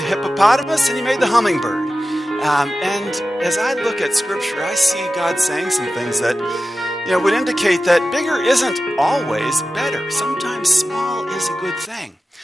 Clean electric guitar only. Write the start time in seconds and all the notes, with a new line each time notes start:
Already playing: C#4 F4 A#4
0.03 C#3
0.40 F4
0.78 A#4
1.16 B3
1.53 F4
1.90 B3
2.28 F4
2.65 G#4
2.84 A#4
3.03 G#2
3.40 D#4
3.77 A#4
4.15 B3
4.53 D#4
4.90 B3
5.28 D#4
5.65 G#4
5.83 A#4
6.02 A#2
6.40 F4
6.77 A#4
7.14 C#4
7.52 F4
7.90 C#4
8.27 F4
8.65 A#4
9.02 D#3
9.40 F4
9.77 A#4
10.15 C#4
10.90 C#4
11.27 F4
11.65 A#4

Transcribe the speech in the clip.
hippopotamus and He made the hummingbird. Um, and as I look at Scripture, I see God saying some things that you know, would indicate that bigger isn't always better. Sometimes small is a good thing.